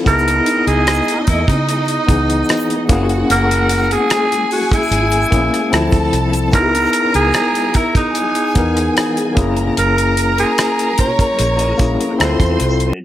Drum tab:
HH |xxxxxxxxxxxxxxxx|xxxxxxoxxxxxxxxx|xxxxxxxxxxxxxxxx|xxxxxxxxxxxxxxxx|
SD |----r--r----r---|----r--r---rr---|----r------rr---|----r-------r---|
BD |o-----oo--o---o-|-------o--o--o--|o-----oo--o---o-|------oo--o--o--|